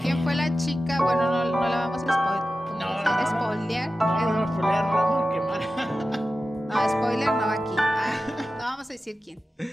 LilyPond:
<<
  \new Staff \with { instrumentName = "Grand piano" } { \time 3/4 \key e \dorian \tempo 4 = 64 r4 <cis'' fis'' a'' cis'''>8 <d'' g'' b'' d'''>8 <g'' cis''' e''' g'''>4 | <fis'' b'' d''' fis'''>4 \tuplet 3/2 { <e'' a'' cis''' e'''>4 <d'' g'' b'' d'''>8 } <cis'' fis'' a'' cis'''>4 | r4 <d'' g'' b'' d'''>8 <e'' a'' c''' e'''>8 <a'' d''' fis''' a'''>4 | }
  \new Staff \with { instrumentName = "Grand piano" } { \clef bass \time 3/4 \key e \dorian e,4 b,2 | a,,4 e,2 | d,4 a,2 | }
>>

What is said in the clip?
¿Quién fue la chica? Bueno, no, no la vamos a spoil ¿cómo No, no, no. ¿Spoilear? No, no, spoilear, no la vamos a quemar. no, spoiler no va aquí. Ah, no vamos a decir quién.